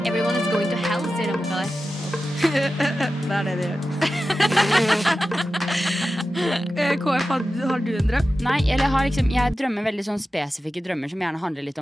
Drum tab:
CC |--------------------------------|x-------------------------------|--------------------------------|--------------------------------|
HH |x---xxxxx---x---xxxxx---x---o---|x---x---x---x---x---x---x---x---|x-------x---x---x---x---x---x---|x---x---x---x---x---x---x---x---|
CP |----------------x---------------|----------------x---------------|----------------x-----------x---|----------------x---------------|
SD |----------r---------r-----r-----|----------r---------------------|--------------------------r-----|----------r---------------------|
BD |--------------------------------|--------------------------------|--------------------------------|--------------------------------|

CC |--------------------------------|--------------------------------|
HH |--------------------------------|x---x---x---x---x---x---x---x---|
CP |----------------x---------------|----------------x---------------|
SD |----------r---------r-----r-----|----------r---------------------|
BD |--------------------------------|o---o-------o-----------o-------|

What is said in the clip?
Everyone is going to hell, sier den boka der. Det er det de gjør. Eh, KF, har, du en drøm? Nei, eller jeg, har liksom, jeg drømmer veldig sånn spesifikke drømmer som gjerne handler litt